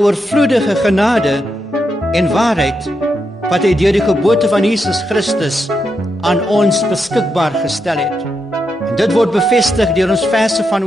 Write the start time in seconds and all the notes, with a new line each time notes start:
0.31 A2 E5
0.59 C#4 G#4
0.74 A3 C#4 B4 C#5
0.88 E2
1.16 C#4 G#4 E5
1.31 A3 C#4 G#4
1.45 A2
1.73 C#4 G#4 D5
1.88 A3 C#4 G#4
2.01 E2 E5
2.29 A3 C#4 G#4
2.58 D2 F#5
2.85 D4 F#4
3.01 C#4 D4 F#4 D5
3.14 A2
3.42 D4 F#4 F#5
3.58 C#4 D4 F#4
3.71 D2
3.99 D4 E4 E5
4.14 C#4 D4 F#4
4.28 A2 D5
4.55 C#4 D4 F#4
4.84 F#2 F#5
5.12 F#4 G#4
5.27 A3 F#4 G#4 C#5
5.41 C#3
5.69 F#4 G#4 E5
5.84 A3 F#4 B4
5.97 F#2
6.25 F#4 G#4 D5
6.40 A3 F#4 A4
6.54 C#3 E5
6.82 A3 F#4 G#4
7.11 C#3 F#5
7.39 E4 B4
7.54 C#4 E4 B4 E5
7.67 G#2
7.95 E4 B4 F#5
8.10 C#4 E4 B4
8.24 C#3
8.52 E4 B4 E5
8.67 C#4 E4 B4
8.80 G#2 C#5
9.08 C#4 E4 B4
9.37 F#5
9.65 A3 C#4 G#4
9.80 E5
10.09 E5
10.22 A3 C#4 G#4 C#5
10.50 E5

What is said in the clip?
oorvloedige genade en waarheid wat hy deur die geboorte van Jesus Christus aan ons beskikbaar gestel het. En dit word bevestig deur ons verse van